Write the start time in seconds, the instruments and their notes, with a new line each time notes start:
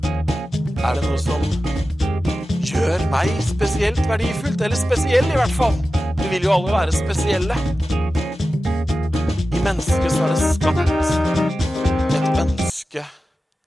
0.03 fingered electric bass D#2, clean electric guitar D#3 F3 A#3 C#4 G#4, kick, closed hi-hat, shekere
0.28 clean electric guitar F3 A#3 C#4 G#4, kick, snare, closed hi-hat, high conga, shekere
0.52 fingered electric bass D#3, clean electric guitar G#3, closed hi-hat, high conga, shekere
0.66 clean electric guitar G3, closed hi-hat, high conga
0.76 fingered electric bass D#2, clean electric guitar F3 A#3 C#4 G#4, open hi-hat, low conga, shekere
0.92 snare, closed hi-hat
1.02 clean electric guitar D#3 F3 A#3 C#4 G#4, kick, closed hi-hat, shekere
1.17 closed hi-hat
1.26 clean electric guitar D#3 F3 A#3 C#4 G#4, snare, closed hi-hat, high conga, shekere
1.40 fingered electric bass G2, kick, snare
1.51 fingered electric bass A#1, clean electric guitar F3, closed hi-hat, shekere
1.64 clean electric guitar A#3 C#4 G#4, snare, closed hi-hat, high conga
1.76 clean electric guitar D#3, kick, snare, closed hi-hat, low conga, shekere
1.90 muted fingered electric bass stroke, kick, closed hi-hat
2.00 fingered electric bass F2, clean electric guitar D#3 G#3 C4 G4, kick, closed hi-hat, shekere
2.25 clean electric guitar D#3 F3 G#3 C4 G4, kick, snare, closed hi-hat, high conga, shekere
2.40 snare, closed hi-hat
2.49 fingered electric bass F3, clean electric guitar G#3, snare, closed hi-hat, high conga, shekere
2.63 clean electric guitar G3, closed hi-hat, high conga
2.74 fingered electric bass F2, clean electric guitar D#3 G#3 C4 G4, closed hi-hat, low conga, shekere
2.90 snare, closed hi-hat
2.98 clean electric guitar D#3 G#3 C4 G4, kick, closed hi-hat, shekere
3.14 closed hi-hat
3.23 clean electric guitar D#3 G#3 C4 G4, snare, closed hi-hat, high conga, shekere
3.38 fingered electric bass A#2, snare, closed hi-hat
3.47 fingered electric bass C2, clean electric guitar F3, closed hi-hat, shekere
3.61 clean electric guitar G#3 C4 G4, snare, closed hi-hat, high conga
3.71 clean electric guitar D#3, snare, closed hi-hat, low conga, shekere
3.86 muted fingered electric bass stroke, kick, closed hi-hat
3.95 fingered electric bass F2, clean electric guitar D#3 G#3 C4 G4, kick, closed hi-hat, shekere
4.21 clean electric guitar D#3 F3 G#3 C4 G4, kick, snare, closed hi-hat, high conga, shekere
4.37 high conga
4.45 fingered electric bass F3, clean electric guitar G#3, closed hi-hat, shekere
4.60 clean electric guitar G3, closed hi-hat, high conga
4.70 fingered electric bass F2, clean electric guitar G#3 C4 G4, open hi-hat, low conga, shekere
4.84 closed hi-hat
4.95 clean electric guitar D#3 G#3 C4 G4, kick, closed hi-hat, shekere
5.09 closed hi-hat
5.20 clean electric guitar D#3 G#3 C4 G4, snare, closed hi-hat, high conga, shekere
5.34 fingered electric bass A#2, kick, snare
5.44 fingered electric bass C2, clean electric guitar F3, snare, closed hi-hat, shekere
5.58 clean electric guitar G#3 C4 G4, snare, closed hi-hat, high conga
5.69 clean electric guitar D#3, kick, closed hi-hat, high conga, low conga, shekere
5.84 muted fingered electric bass stroke, kick, closed hi-hat
5.94 fingered electric bass D#2, clean electric guitar D#3 F3 A#3 C#4 G#4, kick, snare, closed hi-hat, shekere
6.18 clean electric guitar F3 A#3 C#4 G#4, kick, snare, closed hi-hat, high conga, shekere
6.31 closed hi-hat, high conga
6.43 fingered electric bass D#3, snare, closed hi-hat, shekere
6.56 clean electric guitar G3, closed hi-hat, high conga
6.67 fingered electric bass D#2, clean electric guitar F3 A#3 C#4 G#4, closed hi-hat, low conga, shekere
6.82 closed hi-hat
6.92 clean electric guitar D#3 F3 A#3 C#4 G#4, kick, closed hi-hat, low conga, shekere
7.06 closed hi-hat
7.15 clean electric guitar C#3 F3 A#3 C#4 G#4, snare, closed hi-hat, high conga, shekere
7.31 fingered electric bass G2, snare, closed hi-hat
7.41 fingered electric bass A#1, clean electric guitar F3, closed hi-hat, shekere
7.54 clean electric guitar A#3 C#4 G#4, snare, closed hi-hat, high conga
7.66 clean electric guitar D#3, closed hi-hat, low conga, shekere
7.80 muted fingered electric bass stroke, kick, snare, closed hi-hat
7.89 fingered electric bass D#2, clean electric guitar D#3 F3 A#3 C#4 G#4, kick, closed hi-hat, low conga, shekere
8.15 clean electric guitar F3 A#3 C#4 G#4, kick, snare, closed hi-hat, high conga, shekere
8.31 snare
8.40 fingered electric bass D#3, clean electric guitar G#3, snare, closed hi-hat, high conga, shekere
8.53 clean electric guitar G3, closed hi-hat, high conga
8.63 fingered electric bass D#2, clean electric guitar A#3 C#4 G#4, muted clean electric guitar stroke, open hi-hat, low conga, shekere
8.78 closed hi-hat
8.88 clean electric guitar D#3 F3 A#3 G#4, muted clean electric guitar stroke, kick, closed hi-hat, shekere
9.03 closed hi-hat
9.13 clean electric guitar D#3 F3 A#3 C#4 G#4, snare, closed hi-hat, high conga, shekere
9.27 fingered electric bass G2, kick, snare
9.37 fingered electric bass A#1, clean electric guitar F3, closed hi-hat, shekere
9.52 clean electric guitar A#3 C#4 G#4, snare, closed hi-hat, high conga
9.63 clean electric guitar D#3, snare, low conga, shekere
9.79 muted fingered electric bass stroke, snare
9.87 fingered electric bass F2, baritone saxophone C3, clean electric guitar D#3 F3 G#3 C4 G4, kick, closed hi-hat, high conga, shekere
9.91 tenor saxophone D#3, trombone C4
10.01 muted fingered electric bass stroke, kick, shekere
10.11 fingered electric bass D#3, clean electric guitar G#3, snare, closed hi-hat, high conga, shekere
10.26 tine electric piano G#3 C4 D#4 G4, clean electric guitar G#3 C4 G4, closed hi-hat, shekere
10.37 fingered electric bass D#2, baritone saxophone D#3, clean electric guitar G3, trombone D#4, closed hi-hat, high conga, shekere
10.41 tenor saxophone G3
10.51 kick, shekere
10.61 fingered electric bass F2, clean electric guitar D#3 F3 G#3 C4 G4, baritone saxophone D#3, trombone D#4, open hi-hat, high conga, low conga, shekere
10.66 tenor saxophone G3
10.74 baritone saxophone F3, tine electric piano G#3 C4 D#4 G4, trombone F4, closed hi-hat, high conga, shekere
10.79 tenor saxophone G#3
10.85 clean electric guitar D#3 C4 G4, baritone saxophone D#3, trombone D#4, muted clean electric guitar stroke, kick, closed hi-hat, high conga, shekere
10.90 tenor saxophone G3
11.00 kick, shekere
11.09 fingered electric bass D#2, clean electric guitar F3, closed hi-hat, high conga, shekere
11.24 fingered electric bass F3, tine electric piano G#3 C4 D#4 G4, clean electric guitar G#3 C4 G4, snare, closed hi-hat, shekere
11.34 baritone saxophone D#3, clean electric guitar G3, trombone D#4, closed hi-hat, high conga, shekere
11.38 tenor saxophone G3
11.48 clean electric guitar G#3 C4 G4, shekere
11.59 baritone saxophone C3, clean electric guitar D#3, trombone C4, kick, snare, open hi-hat, low conga, shekere
11.63 tenor saxophone D#3
11.74 tine electric piano G#3 C4 D#4 G4, snare, closed hi-hat, shekere
11.83 fingered electric bass F2, clean electric guitar D#3 F3 G#3 C4 G4, kick, closed hi-hat, high conga, shekere
11.99 muted fingered electric bass stroke, kick, shekere
12.09 fingered electric bass D#3, clean electric guitar G#3, snare, closed hi-hat, high conga, shekere
12.22 tine electric piano G#3 C4 D#4 G4, clean electric guitar G#3 C4 G4, shekere
12.34 fingered electric bass D#2, clean electric guitar G3, closed hi-hat, high conga, shekere
12.48 kick, shekere
12.58 fingered electric bass F2, clean electric guitar D#3 F3 G#3 C4 G4, open hi-hat, low conga, shekere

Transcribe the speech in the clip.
Er det noe som gjør meg spesielt verdifullt? Eller spesiell, i hvert fall. Vi vil jo alle være spesielle. I mennesket så er det skapt et ønske